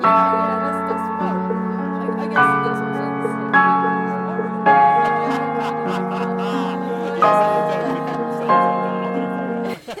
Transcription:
<<
  \new Staff \with { instrumentName = "Grand piano" } { \time 4/4 \key fis \minor \tempo 4 = 51 <e'' a'' cis''' e'''>2 <fis'' b'' d''' fis'''>4 <gis'' cis''' e''' gis'''>8 r8 | \key aes \mixolydian <aes' des'' f'' aes''>2 <ees'' aes'' c''' ees'''>4 <c'' f'' aes'' c'''>4 | }
  \new Staff \with { instrumentName = "Grand piano" } { \time 4/4 \key fis \minor fis,16 a16 cis'16 a16 fis16 a16 cis'16 a16 cis16 a16 cis'16 a16 fis16 a16 cis'16 a16 | \key aes \mixolydian aes,,16 bes16 c'16 bes16 ges16 bes16 c'16 bes16 ees,16 bes16 c'16 bes16 ges16 bes16 c'16 bes16 | }
>>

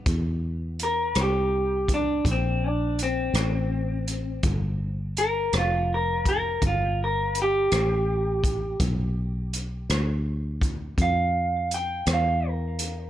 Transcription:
<<
  \new Staff \with { instrumentName = "Clean electric guitar" } { \time 12/8 \key c \major \tempo 4. = 55 r4 bes'8 g'4 d'8 c'8 d'8 c'2 | r4 bes'8 f'8 bes'8 bes'8 f'8 bes'8 g'2 | r2. f''4 g''8 f''8 bes'4 | }
  \new Staff \with { instrumentName = "Fingered electric bass" } { \clef bass \time 12/8 \key c \major e,4. c,4. bes,,4. a,,4. | g,,4. f,,4. g,,4. a,,4. | b,,4. d,4. f,4. e,4. | }
  \new DrumStaff \with { instrumentName = "Drums" } \drummode { \time 12/8 <hh bd>4 hh8 <hh ss>4 <hh bd>8 <hh bd>4 hh8 <hh ss>4 hh8 | <hh bd>4 hh8 <hh ss>4 <hh bd>8 <hh bd>4 hh8 <hh ss>4 <hh bd>8 | <hh bd>4 hh8 <hh ss>4 <hh bd>8 <hh bd>4 hh8 <hh ss>4 hh8 | }
>>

